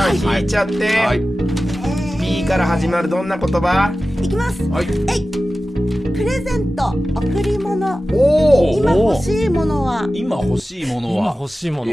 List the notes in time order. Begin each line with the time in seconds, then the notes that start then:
Already playing: F#3 A#3 C#4 A#4
0.10 D#2
0.22 G#1 F#3 B3 D#4 G#4
0.68 F#3 B3 D#4 G#4
1.10 B1 F#3 B3 D#4 G#4
1.39 A#1 F#3 C#4 D#4 A#4
1.84 A#1 F#3 C#4 D#4 A#4
2.13 A#1
2.26 F#3 C#4 D#4 A#4
2.43 F#1
2.55 B1 F#3 B3 D#4 A#4
3.00 F#3 B3 D#4 A#4
3.43 C#2 F#3 B3 D#4 A#4
3.72 F#1 F#3 A#3 C#4 A#4
4.01 F#1
4.17 F#1 F#3 A#3 C#4 A#4
4.30 A#1
4.59 D#2 F#3 A#3 C#4 A#4
4.88 G#1 F#3 B3 D#4 G#4
5.33 F#3 B3 D#4 G#4
5.75 B1 F#3 B3 D#4 G#4
6.05 A#1 F#3 C#4 D#4 A#4
6.50 A#1 F#3 C#4 D#4 A#4
6.79 A#1
6.92 F#3 C#4 D#4 A#4
7.09 F#1
7.21 B1 F#3 B3 D#4 A#4
7.67 F#3 B3 D#4 A#4
8.09 C#2 F#3 B3 D#4 A#4
8.38 F#1 F#3 A#3 C#4 A#4
8.83 F#1 F#3 A#3 C#4 A#4
9.12 F#1
9.25 F#3 A#3 C#4 A#4
9.42 D#2
9.54 G#1 F#3 B3 D#4 G#4
10.00 F#3 B3 D#4 G#4
10.42 B1 F#3 B3 D#4 G#4